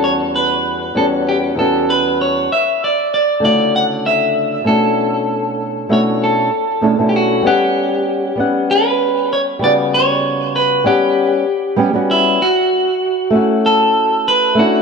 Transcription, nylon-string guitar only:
X:1
M:4/4
L:1/16
Q:1/4=97
K:Edor
V:1 name="Nylon-string guitar"
[E,,G,B,CF]6 [E,,G,B,CF]4 [E,,G,B,CF]6 | z6 [C,D,A,EF]8 [B,,A,CDEF]2- | [B,,A,CDEF]6 [B,,A,CDEF]4 z2 [B,,A,CDEA] [B,,A,CDEF]3 | [G,B,Cf]6 [G,B,Cf]8 [C,G,B,F]2- |
[C,G,B,F]6 [G,B,Cf]4 z2 [G,B,CG] [G,B,CF]3 | z6 [A,CEF]8 [A,CDE]2 |]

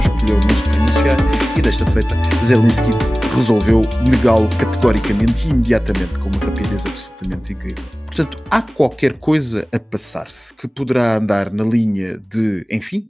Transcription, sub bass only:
X:1
M:4/4
L:1/16
Q:"Swing 16ths" 1/4=132
K:Emix
V:1 name="Sub bass" clef=bass
B,,, z B,,,3 D,,4- D,, F,,, z4 E,, | E,, z E,,3 A,,4- A,, E,,, z4 D,, | C,, z C,,3 ^E,,4- E,, G,,,3 G,,,3 | A,,, z A,,,3 C,,4- C,, A,, z4 E,,, |
B,,, z B,,,3 D,,4- D,, F,,, z4 E,, | E,, z E,,3 A,,4- A,, E,,, z4 D,, | C,, z C,,3 ^E,,4- E,, G,,,3 G,,,3 |]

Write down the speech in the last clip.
escolheu não se pronunciar, e desta feita Zelensky resolveu negá-lo categoricamente e imediatamente com uma rapidez absolutamente incrível. Portanto, há qualquer coisa a passar-se que poderá andar na linha de, enfim,